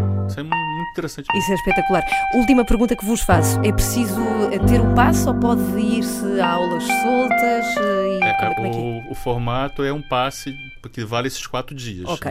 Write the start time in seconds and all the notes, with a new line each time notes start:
Already playing: G2 G3 B3 F4 A4
0.52 A#5
1.30 A#5
1.71 G5
2.12 G5
3.31 G#2 G#3 C4 F#4 A#4
4.17 C4 F#4 A#4
4.59 G1 G3 B3 F4 G4 B4
4.63 A3 F4
6.44 A#5
6.90 G5
7.31 F5
7.77 D5
8.22 G5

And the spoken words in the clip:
Isso é muito interessante. Mesmo. Isso é espetacular. Última pergunta que vos faço: é preciso eh, ter o passo ou pode ir-se a aulas soltas? Eh, e é, como, como é que... o, o, formato é um passe que vale esses quatro dias. Ok.